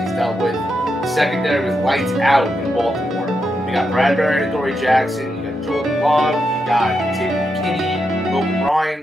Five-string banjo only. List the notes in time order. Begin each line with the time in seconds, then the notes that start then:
0.06 E4
0.40 G#4
0.54 A4
0.69 B4
0.87 A4
1.03 F#4
1.33 E4
1.50 D4
1.98 B3
2.15 C#4
2.45 E4
2.65 C#4
2.79 E4
2.95 F#4
3.11 F#4
3.28 A4
3.43 G#4
3.76 F#4
3.92 B3
4.09 C#4
4.16 C#4
4.28 C#4
4.39 E4
4.71 B3
4.88 A3
5.67 C#4
5.84 D4
6.18 F#4
6.33 A4
6.66 G#4
6.80 F#4
6.99 E4
7.30 D4
7.63 F#4
7.79 F#4
7.95 E4
8.10 E4
8.25 F#4
8.41 E4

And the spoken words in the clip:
He's dealt with. The secondary was lights out in Baltimore. We got Bradberry and Dory Jackson. You got Jordan Love. You got Xavier McKinney, Logan Ryan.